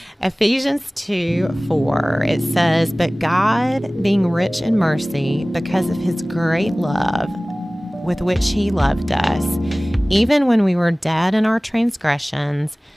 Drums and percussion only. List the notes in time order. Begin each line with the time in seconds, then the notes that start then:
8.36 kick, closed hi-hat
8.80 kick, closed hi-hat
9.08 closed hi-hat
9.24 closed hi-hat
9.71 closed hi-hat
9.94 kick
10.16 closed hi-hat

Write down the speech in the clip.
Ephesians 2 4, it says, But God, being rich in mercy, because of his great love with which he loved us, even when we were dead in our transgressions,